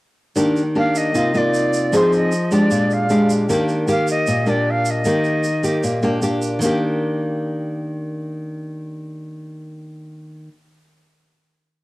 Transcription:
0.36 D#3 A#3 D4 G4, shaker
0.56 shaker
0.75 A#3 D4 G4 F5
0.95 D#5, shaker
1.14 C3 A#3 D#4 F4, shaker
1.34 A#3 D#4 F4 D5, shaker
1.54 shaker
1.73 shaker
1.92 F3 C4 D#4 G#4, shaker
1.97 C5
2.12 D#5, shaker
2.32 shaker
2.51 G#3 D4 G4 D5, shaker
2.71 A#2, shaker
2.91 F5, shaker
3.09 G#3 D4 G4, shaker
3.30 shaker
3.49 D#3 A#3 D4 G4, shaker
3.68 shaker
3.88 A#3 G4 F5, shaker
4.07 D#5, shaker
4.27 A#2, shaker
4.46 A#3 D4 G4 D5, shaker
4.70 F5
4.85 shaker
4.90 D#5
5.05 D#3 A#3 G4, shaker
5.24 shaker
5.44 shaker
5.63 A#3 G4, shaker
5.83 A#2, shaker
6.03 A#3 D4 G4, shaker
6.22 A#3 D4 G4, shaker
6.42 shaker
6.59 D#3 A#3, shaker
6.63 D4 G4

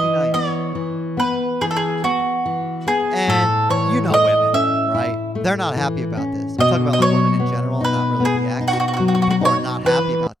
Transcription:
Already playing: E3 D#5
0.34 B3 C#5
0.75 E3
1.17 B3 B4
1.61 E3 G#4
1.71 A4
1.76 G#4
2.03 B3 F#4
2.46 E3
2.87 B3 G#4
3.28 A2 A4
3.69 E3 C#5
4.10 A3 D#5
4.53 C#4 E5
4.94 E4
5.35 A3
5.76 E3
6.17 C#4
6.58 B2 D#5
6.93 D#5
6.99 F#3 C#5
7.39 B3
7.81 D#4 B4
8.20 B3
8.25 G#4
8.61 D#4
8.68 F#4
8.73 F#4
8.80 F#4
8.88 F#4
8.94 F#4
8.99 F#3
9.08 F#4
9.15 F#4
9.22 F#4
9.30 F#4
9.41 D#4
9.45 C#5
9.85 E3 B4

